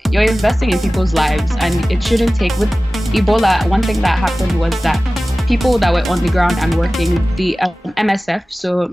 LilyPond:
<<
  \new Staff \with { instrumentName = "Synth arpeggio sound" } { \time 4/4 \key a \minor \tempo 4 = 135 a16 r16 a16 r16 a16 b16 c'16 r16 a16 r16 a16 r16 a16 b16 c'16 r16 | a16 r16 a16 r16 a16 b16 c'16 r16 a16 r16 a16 r16 a16 b16 c'16 r16 | a16 r16 a16 r16 a16 b16 c'16 r16 a16 r16 a16 r16 a16 b16 c'16 r16 | a16 r16 a16 r16 a16 b16 c'16 r16 a16 r16 a16 r16 a16 b16 c'16 r16 |
a8 r2. r8 | }
  \new Staff \with { instrumentName = "Detuned saw bass" } { \clef bass \time 4/4 \key a \minor r16 a,,16 a,,16 a,,16 r8 a,,16 a,,16 r16 a,,16 a,,16 a,,16 r8 c,16 c,16 | r16 g,,16 g,,16 g,,16 r8 a,,16 a,,16 r16 a,,16 a,,16 a,,16 r8 c,16 c,16 | r16 a,,16 a,,16 a,,16 r8 a,,16 a,,16 r16 a,,16 a,,16 a,,16 r8 c,16 c,16 | r16 g,,16 g,,16 g,,16 r8 a,,16 a,,16 r16 a,,16 a,,16 a,,16 r8 c,16 c,16 |
a,,8 r2. r8 | }
  \new DrumStaff \with { instrumentName = "Drums" } \drummode { \time 4/4 <hh bd>16 toml16 hho16 hh16 <hh bd>8 hho16 <hh toml>16 <hh bd toml>8 hho16 <hh toml>16 <hh bd>16 toml16 hho16 hh16 | <hh bd>16 toml16 <hho bd>16 hh16 <hh bd>8 hho16 <hh toml>16 <hh bd toml>8 hho16 <hh toml>16 <hh bd>16 toml16 hho16 hh16 | <hh bd>16 toml16 hho16 hh16 <hh bd>8 hho16 <hh toml>16 <hh bd toml>8 hho16 <hh toml>16 <hh bd>16 toml16 hho16 hh16 | <hh bd>16 toml16 <hho bd>16 hh16 <hh bd>8 hho16 <hh toml>16 <hh bd toml>8 hho16 <hh toml>16 <hh bd>16 toml16 hho16 hh16 |
bd4 r4 r4 r4 | }
>>